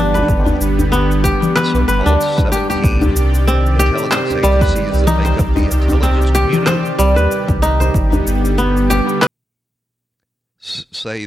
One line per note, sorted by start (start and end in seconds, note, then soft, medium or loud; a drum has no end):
0.00 0.24 G1 medium
0.00 2.80 D3 medium
0.00 1.66 G3 medium
0.00 2.80 G3 medium
0.00 0.23 B3 medium
0.00 2.80 B3 medium
0.00 1.64 D4 medium
0.00 2.80 G4 medium
0.00 0.14 B4 medium
0.14 1.37 B4 medium
0.14 djembe slap soft
0.14 djembe tone medium
0.14 shaker soft
0.28 0.54 G1 loud
0.28 kick loud
0.28 shaker soft
0.46 djembe tone medium
0.46 djembe bass loud
0.46 shaker soft
0.60 1.35 G1 medium
0.60 shaker medium
0.79 djembe bass medium
0.79 shaker soft
0.92 2.78 B3 medium
0.92 djembe tone medium
0.92 shaker soft
1.11 shaker soft
1.24 2.51 G4 loud
1.24 kick medium
1.24 djembe slap medium
1.24 shaker medium
1.42 low conga medium
1.42 shaker soft
1.56 1.88 B4 loud
1.56 clap medium
1.56 low conga medium
1.56 shaker soft
1.74 1.85 B1 medium
1.74 shaker soft
1.88 2.02 G1 medium
1.88 3.11 B4 medium
1.88 shaker medium
2.06 2.17 D2 loud
2.06 3.74 D4 medium
2.06 djembe tone medium
2.06 shaker soft
2.21 shaker medium
2.38 kick loud
2.38 djembe slap soft
2.38 djembe tone medium
2.38 shaker soft
2.52 2.69 G4 loud
2.52 shaker medium
2.70 3.79 G4 medium
2.70 djembe tone medium
2.70 shaker soft
2.84 3.10 C2 loud
2.84 7.90 C3 medium
2.84 7.90 D#3 medium
2.84 9.27 G4 medium
2.84 7.90 D5 medium
2.84 kick loud
2.84 shaker soft
3.01 djembe tone medium
3.01 djembe bass medium
3.01 shaker soft
3.16 3.90 C2 medium
3.16 shaker medium
3.34 shaker soft
3.47 4.67 C4 medium
3.47 djembe tone medium
3.47 shaker soft
3.66 shaker soft
3.79 5.21 G4 loud
3.79 djembe slap medium
3.79 shaker medium
3.98 shaker soft
4.11 4.67 C5 loud
4.11 clap medium
4.11 shaker soft
4.30 djembe tone medium
4.30 shaker soft
4.43 4.63 C2 medium
4.43 6.77 G3 medium
4.43 shaker medium
4.61 4.72 D#2 medium
4.61 5.31 B4 medium
4.61 kick loud
4.61 djembe slap soft
4.61 shaker soft
4.76 shaker soft
4.93 5.34 C2 medium
4.93 djembe slap soft
4.93 shaker soft
5.07 6.69 D#4 loud
5.07 low conga medium
5.07 shaker medium
5.25 6.44 C5 medium
5.25 djembe slap soft
5.25 djembe tone medium
5.25 shaker soft
5.39 5.65 C2 loud
5.39 kick loud
5.39 shaker soft
5.56 djembe tone medium
5.56 djembe bass loud
5.56 shaker soft
5.71 6.45 C2 medium
5.71 shaker medium
5.88 djembe bass medium
5.88 shaker soft
6.03 7.22 C4 medium
6.03 djembe tone medium
6.03 shaker soft
6.21 shaker soft
6.35 7.76 G4 loud
6.35 djembe slap medium
6.35 shaker medium
6.53 low conga medium
6.53 shaker soft
6.66 7.22 C5 loud
6.66 clap medium
6.66 low conga medium
6.66 shaker soft
6.85 shaker soft
6.98 7.18 C2 loud
6.98 7.99 G3 medium
6.98 shaker medium
7.16 7.27 D#2 medium
7.16 7.86 B4 medium
7.16 djembe tone medium
7.16 shaker soft
7.31 shaker soft
7.48 7.90 C2 medium
7.48 kick loud
7.48 djembe slap soft
7.48 djembe tone medium
7.48 shaker soft
7.62 9.24 D#4 loud
7.62 shaker medium
7.80 8.64 C5 medium
7.80 djembe tone medium
7.80 shaker soft
7.94 8.20 G1 loud
7.94 9.27 D3 medium
7.94 9.27 G3 medium
7.94 9.27 B3 medium
7.94 kick loud
7.94 shaker soft
8.12 djembe tone medium
8.12 djembe bass loud
8.12 shaker soft
8.26 9.01 G1 medium
8.26 shaker medium
8.45 shaker soft
8.58 9.27 B3 medium
8.58 djembe tone medium
8.58 shaker soft
8.77 shaker soft
8.90 9.27 G4 loud
8.90 djembe slap medium
8.90 shaker medium
9.09 shaker soft
9.22 9.27 B4 loud
9.22 clap medium
9.22 shaker soft